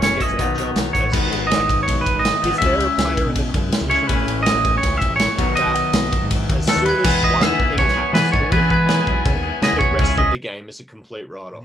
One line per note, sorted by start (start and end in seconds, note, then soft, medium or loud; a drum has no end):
0.01 0.17 F#1 medium
0.01 0.38 A2 medium
0.01 0.38 E3 medium
0.01 0.21 A3 medium
0.01 0.20 C#4 medium
0.01 0.18 E4 medium
0.01 0.21 C#5 medium
0.01 snare loud
0.01 closed hi-hat medium
0.19 0.39 A3 medium
0.19 0.38 C#4 medium
0.19 0.38 E4 medium
0.19 0.77 D#5 medium
0.19 kick medium
0.19 closed hi-hat medium
0.29 0.38 F#1 medium
0.38 0.71 B1 medium
0.38 0.57 B2 medium
0.38 0.57 D#3 medium
0.38 0.56 F#3 medium
0.38 0.55 B3 loud
0.38 0.54 D#4 medium
0.38 kick medium
0.38 closed hi-hat medium
0.55 0.95 B2 medium
0.55 0.73 D#3 medium
0.55 0.74 F#3 medium
0.55 0.75 B3 medium
0.55 0.76 D#4 medium
0.55 closed hi-hat medium
0.74 0.93 B1 medium
0.74 1.11 D#3 medium
0.74 0.95 F#3 medium
0.74 0.94 B3 medium
0.74 0.92 D#4 medium
0.74 snare loud
0.74 closed hi-hat medium
0.93 1.12 A1 medium
0.93 1.12 F#3 medium
0.93 1.12 B3 medium
0.93 1.12 D#4 medium
0.93 1.12 C#5 medium
0.93 kick medium
0.93 closed hi-hat medium
1.12 1.29 G#1 loud
1.12 2.41 G#2 medium
1.12 2.41 D#3 loud
1.12 2.42 G#3 medium
1.12 2.41 B3 loud
1.12 2.41 D#4 medium
1.12 1.47 B4 medium
1.12 kick loud
1.12 crash loud
1.31 1.55 G#1 medium
1.31 ride medium
1.47 1.83 D#5 medium
1.51 snare loud
1.51 ride medium
1.58 1.83 G#1 medium
1.69 kick medium
1.69 ride medium
1.83 2.60 G#2 medium
1.83 2.04 C#5 medium
1.87 2.04 B1 medium
1.87 2.60 D#3 medium
1.87 2.61 G#3 medium
1.87 2.61 B3 medium
1.87 2.61 D#4 medium
1.87 kick medium
1.87 ride medium
2.01 2.23 B4 medium
2.06 kick medium
2.06 ride medium
2.15 2.31 G#1 medium
2.15 2.58 D#5 medium
2.25 snare loud
2.25 ride medium
2.42 2.51 G#1 medium
2.42 2.62 G#2 medium
2.42 2.60 D#3 medium
2.42 2.59 G#3 medium
2.42 2.60 B3 medium
2.42 2.60 D#4 medium
2.42 ride medium
2.58 2.70 C#2 loud
2.58 3.89 C#3 medium
2.58 3.89 G#3 medium
2.58 3.30 E5 medium
2.58 kick loud
2.58 ride medium
2.62 3.89 C#4 medium
2.62 3.88 E4 medium
2.70 2.86 C#2 medium
2.80 ride medium
2.98 3.14 C#2 loud
2.98 snare loud
2.98 ride medium
3.17 kick medium
3.17 ride medium
3.26 3.50 B2 medium
3.35 4.08 C#3 medium
3.35 4.09 G#3 medium
3.35 4.10 C#4 medium
3.35 4.10 E4 medium
3.35 kick medium
3.35 ride medium
3.54 3.70 F#2 medium
3.54 kick medium
3.54 ride medium
3.72 snare loud
3.72 ride medium
3.81 3.97 C#2 medium
3.89 4.09 C#3 medium
3.89 4.09 G#3 medium
3.89 4.08 C#4 medium
3.89 4.08 E4 medium
3.89 4.07 C#5 medium
3.89 ride medium
4.07 4.25 A1 loud
4.07 5.36 A2 medium
4.07 5.37 E3 medium
4.07 5.38 A3 medium
4.07 5.38 C#4 loud
4.07 4.42 B4 medium
4.07 kick loud
4.07 ride medium
4.11 5.38 E4 medium
4.27 4.51 A1 medium
4.27 ride medium
4.43 4.77 D#5 loud
4.43 ride medium
4.47 snare loud
4.54 4.78 A1 medium
4.65 kick medium
4.65 ride medium
4.78 4.97 C#5 medium
4.83 4.99 C#2 loud
4.83 5.37 A2 medium
4.83 5.38 E3 medium
4.83 5.38 A3 medium
4.83 5.38 C#4 medium
4.83 5.39 E4 medium
4.83 kick medium
4.83 ride medium
4.97 5.15 E5 loud
5.02 kick medium
5.02 ride medium
5.10 5.26 A1 medium
5.16 5.52 C#5 medium
5.16 ride medium
5.20 snare loud
5.36 5.54 B1 medium
5.36 6.65 B2 medium
5.36 6.66 D#3 loud
5.36 6.66 F#3 medium
5.36 6.67 B3 loud
5.36 6.67 D#4 loud
5.36 kick loud
5.36 ride medium
5.56 6.26 D#5 medium
5.56 ride medium
5.66 5.82 B1 medium
5.75 ride medium
5.93 6.09 B1 loud
5.93 snare loud
5.93 ride medium
6.12 6.87 B2 medium
6.12 6.86 D#3 medium
6.12 6.86 F#3 medium
6.12 6.86 B3 medium
6.12 6.85 D#4 medium
6.12 kick medium
6.12 ride medium
6.22 6.45 G#2 medium
6.31 kick medium
6.31 ride medium
6.49 6.65 D#2 medium
6.49 kick loud
6.49 ride medium
6.66 6.84 B2 medium
6.66 6.85 D#3 medium
6.66 6.85 F#3 medium
6.66 6.86 B3 medium
6.66 6.86 D#4 medium
6.66 6.85 A4 medium
6.66 6.86 F#6 medium
6.66 snare loud
6.66 ride loud
6.76 6.92 D#2 medium
6.85 7.24 B4 medium
6.85 7.22 G#6 medium
6.85 ride medium
7.03 7.51 E2 loud
7.03 7.39 E3 medium
7.03 7.40 G#3 medium
7.03 7.24 B3 loud
7.03 7.23 E4 loud
7.03 7.21 G#4 loud
7.03 kick loud
7.03 crash loud
7.03 crash medium
7.22 7.41 B3 medium
7.22 7.42 E4 medium
7.22 7.42 G#4 medium
7.22 7.43 D#5 loud
7.22 7.41 B6 medium
7.22 kick medium
7.27 7.42 G#3 medium
7.39 8.49 E3 medium
7.39 8.12 G#3 medium
7.39 7.61 B3 loud
7.39 7.60 E4 medium
7.39 7.59 G#4 loud
7.39 7.78 E5 loud
7.39 7.78 B6 medium
7.39 snare loud
7.39 crash medium
7.59 7.78 B1 medium
7.59 7.96 B3 medium
7.59 7.94 E4 medium
7.59 7.93 G#4 medium
7.59 kick medium
7.63 7.99 G#3 medium
7.77 7.86 D#2 medium
7.77 8.13 C#5 loud
7.77 8.13 G#6 medium
7.77 kick loud
7.77 crash medium
7.86 8.02 B1 medium
7.86 snare soft
7.93 8.13 B3 medium
7.93 8.13 E4 medium
7.93 8.15 G#4 medium
8.00 8.15 G#3 medium
8.12 8.29 E3 loud
8.12 8.51 E3 medium
8.12 8.50 G#3 medium
8.12 8.51 B3 medium
8.12 8.52 E4 medium
8.12 8.52 G#4 medium
8.12 8.32 B4 medium
8.12 snare loud
8.12 crash medium
8.17 8.33 G#6 medium
8.32 8.41 G#2 medium
8.32 8.50 C#5 medium
8.32 8.51 A6 medium
8.32 kick medium
8.50 8.86 E3 medium
8.50 8.99 E3 loud
8.50 8.86 G#3 medium
8.50 8.71 B3 medium
8.50 8.70 E4 loud
8.50 8.68 G#4 loud
8.50 8.70 B4 medium
8.50 8.69 G#6 medium
8.50 kick loud
8.50 crash medium
8.69 8.89 G#3 medium
8.69 8.88 B3 medium
8.69 8.89 E4 medium
8.69 8.89 G#4 medium
8.69 9.22 B4 medium
8.69 kick medium
8.74 9.23 G#6 medium
8.86 9.24 E3 medium
8.86 9.25 G#3 loud
8.86 9.10 B3 loud
8.86 9.08 E4 loud
8.86 9.06 G#4 loud
8.86 snare loud
8.86 crash medium
9.07 9.23 B1 medium
9.07 9.46 G#3 medium
9.07 9.46 B3 medium
9.07 9.44 E4 medium
9.07 9.42 G#4 medium
9.07 kick medium
9.26 9.33 C#3 loud
9.26 kick loud
9.26 crash medium
9.34 9.50 D#2 medium
9.43 9.62 G#3 medium
9.43 9.62 B3 medium
9.43 9.63 E4 medium
9.43 9.64 G#4 medium
9.62 9.70 C#3 loud
9.62 9.98 E3 medium
9.62 9.98 G#3 medium
9.62 10.00 B3 medium
9.62 9.99 E4 medium
9.62 9.99 G#4 medium
9.62 9.78 D#5 medium
9.62 9.80 B6 medium
9.62 snare loud
9.62 crash medium
9.73 9.80 D#2 medium
9.79 10.14 C#5 medium
9.79 10.15 G#6 medium
9.79 kick medium
9.91 9.98 D#2 medium
9.98 10.35 C#2 loud
9.98 10.33 C#3 medium
9.98 10.34 G#3 medium
9.98 10.18 B3 medium
9.98 10.19 C#4 loud
9.98 10.18 E4 loud
9.98 10.16 G#4 loud
9.98 kick loud
9.98 crash medium
10.18 10.35 G#3 medium
10.18 10.35 B3 medium
10.18 10.35 C#4 medium
10.18 10.35 E4 medium
10.18 10.35 G#4 medium
10.18 10.35 D#5 medium
10.18 10.35 B6 medium
10.18 kick medium